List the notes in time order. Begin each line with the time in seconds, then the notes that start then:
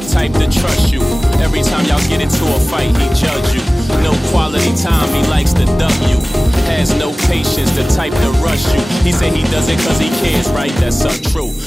Already playing: F3 G#3 C4 D#4 G4, impact
0.01 closed hi-hat
0.12 F1 F4, kick, closed hi-hat
0.23 A#3
0.34 D#4 F4 G4 G#4 D#5, closed hi-hat
0.45 F1
0.56 F3, snare, closed hi-hat
0.67 F4 G4 G#4 D#5, snare
0.78 D#2 G#3, kick, closed hi-hat
1.00 F1 F4 G4 G#4 D#5, open hi-hat
1.12 A#3, closed hi-hat
1.23 F4 G4 G#4 F5, kick, closed hi-hat
1.33 F1 G#3, closed hi-hat
1.44 closed hi-hat
1.56 F1 F4 G4 G#4 D#5
1.66 snare, closed hi-hat
1.77 F3, snare, closed hi-hat
1.83 snare, closed hi-hat
1.88 F1 F3, kick, closed hi-hat
2.00 closed hi-hat
2.11 F4 G4 G#4 D#5, closed hi-hat
2.23 F1
2.33 snare, closed hi-hat
2.45 A#3 F4 G4 G#4 D#5, snare
2.56 D#2, kick, closed hi-hat
2.67 snare
2.78 F1 D#3 F4 G4 G#4 D#5, closed hi-hat
2.89 A#3, kick
3.00 F4 G4 G#4 F5, closed hi-hat
3.12 F1, kick
3.22 F3, snare, closed hi-hat
3.34 F1 F4 G4 G#4 D#5
3.45 closed hi-hat
3.57 snare
3.67 F1 F4, kick, closed hi-hat
3.79 A#3
3.89 D#4 F4 G4 G#4 D#5, closed hi-hat
4.01 F1
4.12 F3, snare, closed hi-hat
4.23 F4 G4 G#4 D#5, snare
4.34 D#2 G#3, kick, closed hi-hat
4.56 F2 F4 G4 G#4 D#5, open hi-hat
4.67 A#3, closed hi-hat
4.79 closed hi-hat
4.90 D#2 G#3, kick
5.00 F4 G4 G#4 D#5, snare, closed hi-hat
5.12 F1 F4 G4 G#4 D#5
5.23 snare, closed hi-hat
5.34 F3, kick
5.44 F1 F3 F4, kick, closed hi-hat
5.57 closed hi-hat
5.66 F4 G4 G#4 D#5, closed hi-hat
5.79 F1
5.89 snare, closed hi-hat
6.01 A#3 F4 G4 G#4 D#5, snare
6.12 D#2, kick, closed hi-hat
6.23 snare
6.34 F1 D#3 F4 G4 G#4 D#5, closed hi-hat
6.45 A#3, kick
6.56 F4 G4 G#4 F5, snare, closed hi-hat
6.68 F1
6.78 F3, closed hi-hat
6.89 F1 F4 G4 G#4 D#5, snare, closed hi-hat
7.12 closed hi-hat
7.23 F1 F4, kick, closed hi-hat
7.34 A#3
7.45 D#4 F4 G4 G#4 D#5, closed hi-hat
7.56 F1
7.66 F3, snare, closed hi-hat
7.79 F4 G4 G#4 D#5, snare
7.89 D#2 G#3, kick, closed hi-hat
8.11 F1 F4 G4 G#4 D#5, open hi-hat
8.23 A#3, closed hi-hat
8.33 F4 G4 G#4 F5, kick, closed hi-hat
8.45 F1 G#3, closed hi-hat
8.56 closed hi-hat
8.67 F1 F4 G4 G#4 D#5
8.78 snare, closed hi-hat
8.89 F3, snare, closed hi-hat
8.95 snare, closed hi-hat
9.00 F1 F3, kick, closed hi-hat
9.12 closed hi-hat
9.23 F4 G4 G#4 D#5, closed hi-hat
9.35 F1
9.44 snare, closed hi-hat
9.56 A#3 F4 G4 G#4 D#5, snare
9.67 D#2, snare, closed hi-hat
9.78 snare, closed hi-hat
9.89 F1 D#3 F4 G4 G#4 D#5, snare, closed hi-hat
10.01 A#3, snare, closed hi-hat
10.11 F4 G4 G#4 F5, snare, closed hi-hat
10.22 F1, snare, closed hi-hat
10.33 F3, snare, closed hi-hat
10.45 F1 F4 G4 G#4 D#5
10.56 closed hi-hat
10.67 snare
10.78 F1 F4, kick, closed hi-hat
10.89 A#3
11.00 D#4 F4 G4 G#4 D#5, closed hi-hat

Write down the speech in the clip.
type to trust you, every time y'all get into a fight, he judge you. No quality time, he likes the W. Has no patience, the type to rush you. He say he does it cause he cares, right? That's untrue.